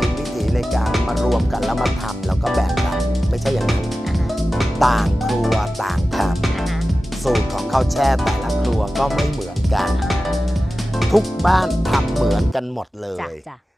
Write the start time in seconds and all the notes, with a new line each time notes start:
Already playing: E1 B3 D4 E4 G4 D5 E5
0.02 kick, snare, cabasa
0.17 closed hi-hat, cabasa
0.25 snare, open hi-hat, cabasa
0.40 E1, kick, closed hi-hat, cabasa
0.48 E1, kick, cabasa
0.63 E5, closed hi-hat, cabasa
0.71 B1, open hi-hat, cabasa
0.86 E1 B3 D4 E4 G4 B4, closed hi-hat, cabasa
0.94 kick, snare, cabasa
1.09 B1, closed hi-hat
1.17 D5, open hi-hat, cabasa
1.32 snare, closed hi-hat, cabasa
1.40 E1, kick, cabasa
1.55 closed hi-hat, cabasa
1.63 E5, snare, open hi-hat, cabasa
1.78 B3 D4 E4 G4 E5, open hi-hat, cabasa
1.86 kick, snare, cabasa
2.00 closed hi-hat, cabasa
2.09 open hi-hat, cabasa
2.23 E1, kick, closed hi-hat, cabasa
2.31 E1, kick, cabasa
2.46 B3 D4 E4 G4 D5, snare, closed hi-hat, cabasa
2.54 B1, open hi-hat, cabasa
2.69 E1 G5, closed hi-hat, cabasa
2.77 B3 D4 E4 G4 D5 G5, kick, snare, cabasa
2.92 B1 B3 D4 E4 G4 D5, closed hi-hat
3.00 open hi-hat, cabasa
3.15 closed hi-hat, cabasa
3.23 D1 C4 F4 A4, kick, cabasa
3.38 closed hi-hat, cabasa
3.46 snare, open hi-hat, cabasa
3.61 A3 C4 D4 F4 C5, closed hi-hat, cabasa
3.69 kick, snare, cabasa
3.84 closed hi-hat, cabasa
3.92 snare, open hi-hat, cabasa
4.07 D1, kick, closed hi-hat, cabasa
4.15 D1, kick, cabasa
4.29 E5, closed hi-hat, cabasa
4.37 A1, open hi-hat, cabasa
4.52 D1 A3 C4 D4 F4 B4, closed hi-hat, cabasa
4.60 kick, snare, cabasa
4.75 A1, closed hi-hat
4.83 D5, open hi-hat, cabasa
4.98 snare, closed hi-hat, cabasa
5.06 D1, kick, cabasa
5.21 G5, closed hi-hat, cabasa
5.29 A5, snare, open hi-hat, cabasa
5.44 A3 C4 D4 F4 D5, open hi-hat, cabasa
5.52 E5, kick, snare, cabasa
5.66 E5, closed hi-hat, cabasa
5.75 open hi-hat, cabasa
5.90 D1, kick, closed hi-hat, cabasa
5.98 D1, kick, cabasa
6.13 A3 C4 D4 F4 C5, snare, closed hi-hat, cabasa
6.21 A1, open hi-hat, cabasa
6.35 D1, closed hi-hat, cabasa
6.43 A3 C4 D4 F4 C5, kick, snare, cabasa
6.58 A1 A3 C4 D4 F4 C5, closed hi-hat
6.66 open hi-hat, cabasa
6.81 closed hi-hat, cabasa
6.89 E1 B3 D4 G4 E5, kick, cabasa
7.04 closed hi-hat, cabasa
7.12 snare, open hi-hat, cabasa
7.27 B3 D4 E4 G4 D5, closed hi-hat, cabasa
7.35 kick, snare, cabasa
7.50 closed hi-hat, cabasa
7.58 snare, open hi-hat, cabasa
7.73 E1, kick, closed hi-hat, cabasa
7.81 E1, kick, cabasa
7.96 E5, closed hi-hat, cabasa
8.04 B1, open hi-hat, cabasa
8.19 E1 B3 D4 E4 G4 B4, closed hi-hat, cabasa
8.27 kick, snare, cabasa
8.42 B1, closed hi-hat
8.49 D5, open hi-hat, cabasa
8.65 snare, closed hi-hat, cabasa
8.73 E1, kick, cabasa
8.88 closed hi-hat, cabasa
8.95 E5, snare, open hi-hat, cabasa
9.10 B3 D4 E4 G4 E5, open hi-hat, cabasa
9.18 kick, snare, cabasa
9.33 closed hi-hat, cabasa
9.41 open hi-hat, cabasa
9.56 E1, kick, closed hi-hat, cabasa
9.64 E1, kick, cabasa
9.79 B3 D4 E4 G4 D5, snare, closed hi-hat, cabasa
9.87 B1, open hi-hat, cabasa
10.02 E1 G5, closed hi-hat, cabasa
10.10 B3 D4 E4 G4 D5 G5, kick, snare, cabasa
10.25 B1 B3 D4 E4 G4 D5, closed hi-hat
10.33 open hi-hat, cabasa
10.48 closed hi-hat, cabasa
10.56 D1 C4 F4 A4, kick, cabasa
10.71 closed hi-hat, cabasa
10.79 snare, open hi-hat, cabasa
10.94 A3 C4 D4 F4 C5, closed hi-hat, cabasa
11.02 kick, snare, cabasa
11.16 closed hi-hat, cabasa
11.24 open hi-hat, cabasa
11.39 D1, kick, closed hi-hat, cabasa
11.47 D1, kick, cabasa
11.62 E5, closed hi-hat, cabasa
11.70 A1, open hi-hat, cabasa
11.85 D1 A3 C4 D4 F4 B4, closed hi-hat, cabasa
11.93 kick, snare, cabasa
12.08 A1, closed hi-hat
12.16 D5, open hi-hat, cabasa
12.31 snare, closed hi-hat, cabasa
12.39 D1, kick, cabasa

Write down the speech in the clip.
วิถีในการมารวมกันแล้วมาทำแล้วก็แบ่งกันไม่ใช่อย่างนั้น อ่าฮะต่างครัวต่างทอ่าฮะำสูตรของข้าวแช่แต่ละครัวก็ไม่เหมือนกัน อ่าทุกบ้านทำเหมือนกันหมดเลจ้ะย จ้ะ